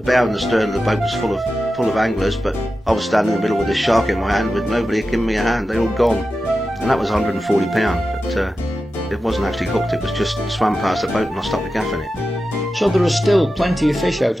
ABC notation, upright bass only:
X:1
M:4/4
L:1/8
Q:"Swing" 1/4=168
K:F
V:1 name="Upright bass" clef=bass
=B,,,2 G,,,2 A,,,2 B,,,2 | C,,4 G,,,4 | F,,4 D,,2 C,,2 | B,,,4 F,,,4 |
C,,4 G,,,4 | F,,4 C,,4 | [K:Dm] D,,4 C,,2 B,,,2 | A,,,4 E,,,4 |
E,,,4 B,,,4 | A,,,4 E,,,4 |]